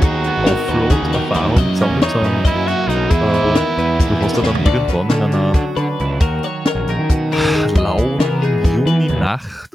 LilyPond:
<<
  \new Staff \with { instrumentName = "Clean electric guitar" } { \time 7/8 \key e \lydian \tempo 4 = 136 gis'4 ais'8 b'8 gis'8 ais'8 b'8 | dis''4 cis''8 b'8 dis''8 e''8 fis'8 | gis'4 ais'8 b'8 gis'8 ais'8 b'8 | d''8 b'8 a'8 fis'4 b'4 |
ais'8 cis''8 ais'8 ais'8 fis'8 ais'8 gis'8 | dis''8 b'8 ais'8 gis'4 b'4 | }
  \new Staff \with { instrumentName = "Trumpet" } { \time 7/8 \key e \lydian fis'2. r8 | r8 cis'8 dis'4 e'8 fis'8 dis'8 | e'2. r8 | r2. r8 |
r2. r8 | r2. r8 | }
  \new Staff \with { instrumentName = "Clean electric guitar" } { \time 7/8 \key e \lydian << { r8 b8 dis'8 dis'2 | r8 ais8 gis'8 cis'8 ais4 ais8 | r8 b8 b8 b2 | fis'4 cis'8 d'4 d'8 e'8 |
fis'4 cis'8 dis'2 | gis'4 b8 dis'2 | } \\ { dis2 cis8 dis8 e8 | fis,2~ fis,8 fis4 | e,2 ais,8 b,8 cis8 | d8 fis4. fis4. |
dis8 fis4. b,8 cis8 dis8 | e,8 e2~ e8 e,8 | } >> }
  \new Staff \with { instrumentName = "Overdriven electric guitar" } { \time 7/8 \key e \lydian <dis fis b dis'>8 <fis b dis'>8 <dis fis b dis'>4 <dis fis b dis'>8 <fis b dis'>8 <dis fis b dis'>8 | <fis, cis e ais e'>8 <e ais e'>8 <cis e ais e'>4 <fis, cis e ais e'>8 <e ais e'>8 <cis e ais e'>8 | <e gis b e'>8 <gis b e'>8 <e gis b e'>4 <e gis b e'>8 <gis b e'>8 <e gis b e'>8 | r2. r8 |
r2. r8 | r2. r8 | }
  \new Staff \with { instrumentName = "Picked electric bass" } { \clef bass \time 7/8 \key e \lydian dis,8. gis,,8 r16 dis,8. dis,8 r16 dis,8 | fis,8. e,8 r16 fis,8. fis,8 r16 b,,8 | e,8. dis,8 r16 e,8. e,8 r16 e,8 | d,8 r8 d16 d8. d16 r16 d16 r16 cis,8 |
dis,8 r8. ais,,16 ais,,16 dis4.~ dis16 | e,8 r8 e16 e8. e16 r16 e16 r16 dis,8 | }
  \new DrumStaff \with { instrumentName = "Drums" } \drummode { \time 7/8 <hh bd>8 hh8 <hh sn>8 hh8 <hh bd sn>8 <hh sn>8 <hh sn>8 | <hh bd>8 hh8 <hh sn>8 <hh sn>8 <hh bd>8 <hh sn>8 <hh sn>8 | <hh bd>8 <hh sn>8 <hh sn>8 hh8 <hh bd>8 hh16 sn16 sn16 tomfh16 | <cymc bd>8 <hh bd sn>8 <hh sn>8 <hh sn>8 <hh bd sn>8 hh8 hh8 |
<hh bd>8 hh8 <hh sn>8 <hh sn>8 <hh bd>8 hh8 hh8 | <hh bd>8 <hh bd>8 <hh sn>8 hh8 <hh bd>8 hh8 hh8 | }
>>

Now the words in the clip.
Offroad-Erfahrung gesammelt, sondern äh, du hast ja dann irgendwann in einer lauen Juni-Nacht